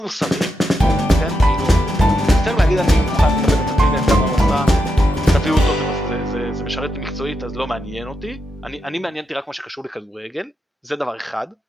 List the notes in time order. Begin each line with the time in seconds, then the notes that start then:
0.21 snare
0.31 snare
0.41 snare
0.60 snare
0.70 snare
0.80 G1 G2 D3 G3 B3 D4 G4 D5 G5 B5, kick, snare
0.89 snare
0.98 G3 B3 D4 G4 D5 G5 D6, muted upright bass stroke, snare
1.09 D2 G2 D3 E3 G3 B3 D4 G4 D5 G5 B5, kick, snare, hi-hat pedal
1.28 G3 B3 D4 G4 D5 G5 B5, snare
1.40 E2 G2 D3 G3 B3 D4 G4 D5 G5 A5 B5, kick, snare
1.57 E2 G3 B3 D4 G4 D5 G5 B5, snare
1.64 snare
1.69 E2 G2 D3 E3 G3 B3 D4 G4 D5 G5 B5 D6, kick, snare, hi-hat pedal
1.87 G3 B3 D4 G4 D5 G5 B5, muted upright bass stroke, snare
1.94 snare
1.98 G1 G2 D3 G3 B3 D4 G4 D5 G5 A5 B5, kick, snare
2.08 snare
2.18 G3 B3 D4 G4 D5 G5 B5, muted upright bass stroke, snare
2.23 snare
2.29 D2 G2 D3 E3 G3 B3 D4 G4 D5 G5 B5, kick, snare, hi-hat pedal
2.47 G3 B3 D4 G4 D5 G5 B5, muted upright bass stroke, snare
2.59 E2 G2 D3 G3 B3 D4 D5 G5 B5, kick, snare
2.63 G4
2.76 E2 G3 B3 D4 G4 D5 G5 A5, snare
2.82 snare
2.88 C2 G2 D3 E3 G3 B3 D4 G4 D5 G5 A5, kick, snare, hi-hat pedal
3.06 G3 B3 D4 G4 D5 G5 D6, muted upright bass stroke, snare
3.13 snare
3.19 D2 D3 F#3 A3 C4 D4 A4 D5 F#5 A5, kick, snare
3.28 snare
3.36 C4 D4 A4 D5 F#5 A5, muted upright bass stroke, snare
3.43 snare
3.48 A2 D3 F#3 B3 C4 D4 A4 D5 F#5 A5, kick, snare, hi-hat pedal
3.66 C4 D4 A4 D5 F#5 A5, muted upright bass stroke, snare
3.78 B2 D3 F#3 A3 C4 D4 A4 D5 F#5 A5 C6, kick, snare
3.96 C3 C4 D4 A4 D5 F#5 B5, snare
4.02 snare
4.08 F#1 D3 F#3 B3 C4 D4 A4 F#5 C6, kick, snare, hi-hat pedal
4.26 C4 D4 A4 D5 F#5 A5, muted upright bass stroke, snare
4.32 snare
4.38 G1 G2 D3 G3 B3 D4 G4 D5 G5 B5, kick, snare
4.47 snare
4.55 G3 B3 D4 G4 D5 G5 B5, muted upright bass stroke, snare
4.67 D2 G2 D3 E3 G3 B3 D4 G4 D5 G5 B5, kick, snare, hi-hat pedal
4.85 G3 B3 D4 G4 D5 G5 B5, muted upright bass stroke, snare
4.97 E2 G2 D3 G3 B3 D4 G4 D5 G5 B5, kick, snare
5.14 E2 G3 B3 D4 G4 D5 G5, snare
5.18 B5
5.22 G2, snare
5.27 E2 D3 E3 G3 B3 D4 G4 G5 B5, kick, snare, hi-hat pedal
5.45 G3 B3 D4 G4 D5 G5 D6, muted upright bass stroke, snare
5.52 G2 D5, snare
5.56 G1 D3 G3 B3 B4 G5, kick, crash
5.62 D4 G4 B5